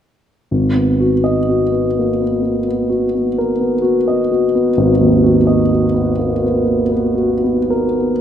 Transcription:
0.51 4.71 G#1 soft
0.75 1.14 B3 soft
1.00 1.38 F#4 soft
1.24 1.62 D#5 soft
1.49 1.87 F#4 soft
1.72 2.10 B3 soft
1.99 2.21 A#3 soft
2.21 2.58 B3 soft
2.42 2.66 A#3 soft
2.68 3.04 B3 soft
2.90 3.26 F#4 soft
3.15 3.50 B3 soft
3.38 3.74 A#4 soft
3.60 3.97 B3 soft
3.82 4.19 F#4 soft
4.08 4.44 D#5 soft
4.32 4.67 F#4 soft
4.55 4.91 B3 soft
4.77 8.21 G#1 soft
5.01 5.37 D#2 soft
5.24 5.61 F#4 soft
5.47 5.85 D#5 soft
5.72 6.10 F#4 soft
5.94 6.32 B3 soft
6.19 6.43 A#3 soft
6.44 6.82 B3 soft
6.65 6.90 A#3 soft
6.91 7.32 B3 soft
7.15 7.57 F#4 soft
7.44 7.85 B3 soft
7.70 8.12 A#4 soft
7.98 8.21 B3 soft

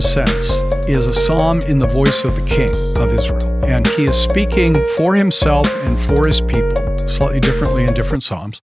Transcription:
0.04 0.47 F1 loud
0.04 0.22 C#5 medium
0.27 0.44 A#4 medium
0.27 snare loud
0.27 clap medium
0.27 closed hi-hat medium
0.49 1.80 F#1 loud
0.49 0.67 C5 medium
0.49 closed hi-hat medium
0.72 0.89 C#5 medium
0.72 closed hi-hat medium
0.83 closed hi-hat soft
0.94 1.12 A#4 medium
0.94 closed hi-hat soft
1.01 closed hi-hat medium
1.09 closed hi-hat medium
1.16 1.34 A#4 loud
1.16 closed hi-hat loud
1.39 1.81 C#5 medium
1.39 closed hi-hat medium
1.61 closed hi-hat medium
1.84 2.05 F#1 loud
1.84 2.01 C#5 medium
2.06 2.48 C5 medium
2.06 snare loud
2.06 clap medium
2.06 closed hi-hat medium
2.28 2.50 F#1 loud
2.51 2.72 F#1 loud
2.51 2.93 A#4 loud
2.51 closed hi-hat soft
2.56 closed hi-hat soft
2.62 closed hi-hat medium
2.68 closed hi-hat medium
2.73 2.95 F#1 loud
2.73 open hi-hat medium
2.95 3.28 A#1 loud
2.95 3.13 A#4 loud
2.95 closed hi-hat loud
3.18 3.60 C#5 medium
3.18 closed hi-hat medium
3.29 3.61 A#1 loud
3.40 closed hi-hat medium
3.63 3.84 A#1 loud
3.63 3.80 C#5 medium
3.85 4.03 A#4 medium
3.85 snare loud
3.85 clap medium
3.85 closed hi-hat medium
4.07 4.83 A#1 loud
4.07 4.25 C5 medium
4.07 closed hi-hat medium
4.30 4.47 C#5 medium
4.30 closed hi-hat medium
4.41 closed hi-hat soft
4.52 4.70 A#4 medium
4.52 closed hi-hat soft
4.60 closed hi-hat medium
4.67 closed hi-hat medium
4.74 4.92 A#4 loud
4.74 closed hi-hat loud
4.97 5.39 C#5 medium
4.97 closed hi-hat medium
5.19 closed hi-hat medium
5.42 5.63 A#1 loud
5.42 5.59 C#5 medium
5.64 6.06 C5 medium
5.64 snare loud
5.64 clap medium
5.64 closed hi-hat medium
5.86 6.08 A#1 loud
6.09 6.30 A#1 loud
6.09 6.51 A#4 medium
6.09 closed hi-hat medium
6.16 closed hi-hat medium
6.24 closed hi-hat medium
6.31 6.53 A#1 loud
6.31 closed hi-hat medium
6.54 6.86 F#1 loud
6.54 6.71 A#4 loud
6.54 closed hi-hat loud
6.76 7.18 C#5 medium
6.76 closed hi-hat medium
6.87 7.19 F#1 loud
6.98 closed hi-hat medium
7.21 7.64 F1 loud
7.21 7.38 C#5 medium
7.43 7.61 A#4 medium
7.43 snare loud
7.43 clap medium
7.43 closed hi-hat medium
7.65 8.16 F#1 loud
7.65 7.83 C5 medium
7.65 closed hi-hat medium
7.88 8.05 C#5 medium
7.88 closed hi-hat medium
7.99 closed hi-hat soft
8.10 8.16 A#4 medium
8.10 closed hi-hat soft

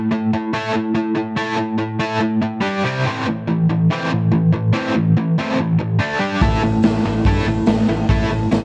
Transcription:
0.12 0.30 A3 medium
0.12 0.31 E4 medium
0.34 0.52 A3 medium
0.34 0.52 E4 medium
0.53 0.73 A3 medium
0.53 0.73 E4 medium
0.53 0.74 A4 loud
0.74 0.93 A3 medium
0.74 0.94 E4 medium
0.95 1.14 A3 medium
0.95 1.14 E4 loud
1.16 1.35 A3 medium
1.16 1.35 E4 medium
1.37 1.56 A3 medium
1.37 1.56 E4 medium
1.37 1.57 A4 loud
1.57 1.77 A3 medium
1.57 1.77 E4 medium
1.78 1.97 A3 medium
1.78 1.98 E4 medium
2.00 2.19 A3 loud
2.00 2.19 E4 loud
2.00 2.20 A4 loud
2.20 2.40 A3 medium
2.20 2.40 E4 medium
2.42 2.61 A3 medium
2.42 2.61 E4 medium
2.61 2.82 G3 medium
2.61 2.82 D4 loud
2.61 2.82 G4 loud
2.84 3.04 C3 medium
2.84 3.04 G3 medium
2.84 3.04 C4 loud
3.04 3.24 A2 medium
3.04 3.25 E3 medium
3.04 3.26 C4 loud
3.27 3.45 A2 medium
3.27 3.45 E3 medium
3.48 3.66 A2 medium
3.48 3.66 E3 medium
3.70 3.88 A2 medium
3.70 3.88 E3 medium
3.91 4.10 A2 loud
3.91 4.10 E3 loud
3.91 4.11 C4 loud
4.11 4.29 A2 medium
4.11 4.30 E3 medium
4.32 4.50 A2 medium
4.32 4.50 E3 medium
4.53 4.71 A2 medium
4.53 4.72 E3 medium
4.73 4.93 A2 medium
4.73 4.93 E3 medium
4.73 4.93 C4 medium
4.95 5.13 A2 medium
4.95 5.14 E3 medium
5.17 5.35 A2 medium
5.17 5.35 E3 medium
5.38 5.57 A2 loud
5.38 5.57 E3 loud
5.38 5.57 C4 loud
5.58 5.76 A2 medium
5.58 5.76 E3 medium
5.79 5.97 A2 medium
5.79 5.98 E3 medium
5.99 6.18 D3 medium
5.99 6.19 A3 medium
5.99 6.19 D4 loud
6.19 6.39 G3 medium
6.19 6.39 D4 medium
6.19 6.40 G4 loud
6.41 6.55 A1 medium
6.41 6.61 A3 medium
6.41 6.61 E4 medium
6.41 6.61 A4 medium
6.41 kick loud
6.41 open hi-hat soft
6.63 6.77 A1 medium
6.63 6.81 A3 medium
6.63 6.81 E4 medium
6.83 6.98 A1 medium
6.83 7.02 A3 medium
6.83 7.02 E4 medium
6.83 snare loud
6.83 open hi-hat medium
7.05 7.19 A1 medium
7.05 7.23 A3 medium
7.05 7.23 E4 medium
7.25 7.39 G2 medium
7.25 7.45 A3 medium
7.25 7.45 E4 loud
7.25 7.46 A4 loud
7.25 kick loud
7.25 open hi-hat medium
7.46 7.60 A1 medium
7.46 7.65 A3 medium
7.46 7.65 E4 medium
7.66 7.81 A1 medium
7.66 7.85 A3 medium
7.66 7.85 E4 medium
7.66 snare loud
7.66 open hi-hat medium
7.88 8.02 A1 medium
7.88 8.06 A3 medium
7.88 8.07 E4 medium
8.09 8.23 A1 medium
8.09 8.28 A3 medium
8.09 8.29 E4 loud
8.09 8.29 A4 medium
8.09 kick loud
8.09 open hi-hat soft
8.31 8.44 A1 medium
8.31 8.49 A3 medium
8.31 8.49 E4 medium
8.51 8.64 A1 medium
8.51 8.64 A3 medium
8.51 8.64 E4 medium
8.51 snare loud
8.51 open hi-hat medium

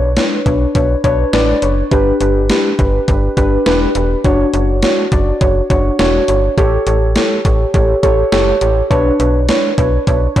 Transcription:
0.00 0.18 B1 medium
0.17 0.38 D4 medium
0.17 0.38 B4 medium
0.17 0.38 C#5 medium
0.17 snare loud
0.17 closed hi-hat medium
0.46 0.66 B1 loud
0.46 0.67 D4 medium
0.46 0.67 B4 medium
0.46 0.67 C#5 medium
0.46 kick loud
0.46 closed hi-hat medium
0.75 0.96 B1 loud
0.75 0.96 D4 medium
0.75 0.96 B4 medium
0.75 0.96 C#5 medium
0.75 kick loud
0.75 closed hi-hat medium
1.04 1.25 B1 loud
1.04 1.25 D4 loud
1.04 1.25 B4 loud
1.04 1.25 C#5 loud
1.04 kick medium
1.04 closed hi-hat medium
1.33 1.54 A1 loud
1.33 1.54 D4 loud
1.33 1.54 B4 loud
1.33 1.54 D5 loud
1.33 snare loud
1.33 closed hi-hat medium
1.62 1.83 F#1 medium
1.62 1.83 D4 medium
1.62 1.83 B4 medium
1.62 1.83 C#5 medium
1.62 closed hi-hat medium
1.91 2.12 G1 loud
1.91 2.12 D4 loud
1.91 2.12 G4 loud
1.91 2.12 B4 loud
1.91 kick loud
1.91 closed hi-hat medium
2.21 2.51 G1 medium
2.21 2.42 D4 medium
2.21 2.42 G4 medium
2.21 2.42 B4 medium
2.21 closed hi-hat medium
2.50 2.71 D4 medium
2.50 2.71 G4 medium
2.50 2.71 B4 medium
2.50 snare loud
2.50 closed hi-hat medium
2.79 2.99 G1 loud
2.79 3.00 D4 medium
2.79 3.00 G4 medium
2.79 3.00 B4 medium
2.79 kick medium
2.79 closed hi-hat medium
3.08 3.29 G1 loud
3.08 3.29 D4 medium
3.08 3.29 G4 medium
3.08 3.29 B4 medium
3.08 kick medium
3.08 closed hi-hat medium
3.37 3.58 G1 loud
3.37 3.58 D4 loud
3.37 3.58 G4 loud
3.37 3.58 B4 loud
3.37 kick medium
3.37 closed hi-hat medium
3.66 3.87 E1 loud
3.66 3.87 D4 loud
3.66 3.87 G4 loud
3.66 3.87 B4 loud
3.66 snare loud
3.66 closed hi-hat medium
3.95 4.16 E1 medium
3.95 4.16 D4 medium
3.95 4.16 G4 medium
3.95 4.16 B4 medium
3.95 closed hi-hat medium
4.24 4.45 F#1 loud
4.24 4.46 D4 loud
4.24 4.46 F#4 loud
4.24 4.46 C#5 loud
4.24 kick loud
4.24 closed hi-hat medium
4.54 4.84 F#1 loud
4.54 4.75 D4 medium
4.54 4.75 F#4 medium
4.54 4.75 C#5 medium
4.54 closed hi-hat medium
4.82 5.04 D4 medium
4.82 5.04 F#4 medium
4.82 5.04 C#5 medium
4.82 snare loud
4.82 closed hi-hat medium
5.12 5.32 F#1 loud
5.12 5.33 D4 medium
5.12 5.33 F#4 medium
5.12 5.33 D5 medium
5.12 kick medium
5.12 closed hi-hat medium
5.41 5.61 F#1 loud
5.41 5.62 D4 medium
5.41 5.62 F#4 medium
5.41 5.62 C#5 medium
5.41 kick medium
5.41 closed hi-hat medium
5.70 5.91 F#1 loud
5.70 5.91 D4 loud
5.70 5.91 F#4 medium
5.70 5.91 C#5 loud
5.70 kick medium
5.70 closed hi-hat medium
5.99 6.20 E1 loud
5.99 6.20 D4 loud
5.99 6.20 F#4 loud
5.99 6.20 C#5 loud
5.99 snare loud
5.99 closed hi-hat medium
6.28 6.49 G1 medium
6.28 6.49 D4 medium
6.28 6.49 F#4 medium
6.28 6.49 C#5 medium
6.28 closed hi-hat medium
6.58 6.78 A1 loud
6.58 6.78 G4 loud
6.58 6.78 A4 loud
6.58 6.79 C#5 loud
6.58 kick loud
6.58 closed hi-hat medium
6.87 7.17 A1 loud
6.87 7.08 G4 medium
6.87 7.08 A4 medium
6.87 7.08 C#5 medium
6.87 closed hi-hat medium
7.16 7.37 G4 medium
7.16 7.37 A4 medium
7.16 7.37 C#5 medium
7.16 snare loud
7.16 closed hi-hat medium
7.45 7.65 A1 loud
7.45 7.66 G4 medium
7.45 7.66 A4 medium
7.45 7.66 C#5 medium
7.45 kick medium
7.45 closed hi-hat medium
7.74 7.95 A1 loud
7.74 7.95 G4 medium
7.74 7.95 A4 medium
7.74 7.95 C#5 medium
7.74 kick loud
7.74 closed hi-hat medium
8.03 8.24 A1 loud
8.03 8.24 G4 loud
8.03 8.24 A4 loud
8.03 8.24 C#5 loud
8.03 kick medium
8.03 closed hi-hat medium
8.32 8.53 F#1 loud
8.32 8.53 G4 loud
8.32 8.53 A4 loud
8.32 8.53 C#5 loud
8.32 snare loud
8.32 closed hi-hat medium
8.61 8.82 A1 medium
8.61 8.82 G4 medium
8.61 8.82 A4 medium
8.61 8.82 C#5 medium
8.61 closed hi-hat medium
8.90 9.11 B1 loud
8.90 9.11 D4 loud
8.90 9.11 B4 loud
8.90 9.11 C#5 loud
8.90 kick loud
8.90 closed hi-hat medium
9.20 9.50 B1 loud
9.20 9.41 D4 medium
9.20 9.41 B4 medium
9.20 9.41 C#5 medium
9.20 closed hi-hat medium
9.49 9.70 D4 medium
9.49 9.70 B4 medium
9.49 9.70 C#5 loud
9.49 snare loud
9.49 closed hi-hat medium
9.78 9.98 B1 loud
9.78 9.99 D4 medium
9.78 9.99 B4 medium
9.78 9.99 C#5 loud
9.78 kick medium
9.78 closed hi-hat medium
10.07 10.28 B1 loud
10.07 10.28 D4 medium
10.07 10.28 B4 medium
10.07 10.28 C#5 medium
10.07 kick loud
10.07 closed hi-hat medium
10.36 10.40 B1 loud
10.36 10.40 D4 loud
10.36 10.40 B4 loud
10.36 10.40 C#5 loud
10.36 kick medium
10.36 closed hi-hat medium

